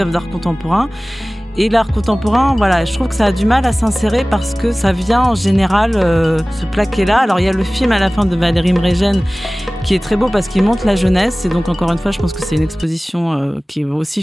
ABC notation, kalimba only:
X:1
M:4/4
L:1/16
Q:"Swing 16ths" 1/4=131
K:C#phr
V:1 name="Kalimba"
z16 | z2 e2 z4 c2 z6 | z2 c c z12 | z16 |
z16 | z2 e2 z8 z2 B B | B2 z8 G6 |]